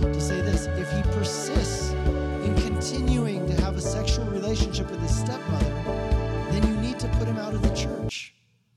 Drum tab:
HH |x-o-x-o-x-o-x-o-|x-o-x-o-x-o-x-o-|x-o-x-o-x-o-x-o-|x-o-x-o-x-o-x-o-|
CP |----x-------x---|----x-------x---|----x-------x---|----x-------x---|
SD |---oo-------o---|---oo-------o---|---oo-------o---|---oo-------o---|
BD |o---o---o---o---|o---o---o---o---|o---o---o---o---|o---o---o---o---|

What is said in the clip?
to say this if he persists in continuing to have a sexual relationship with his stepmother, then you need to put him out of the church.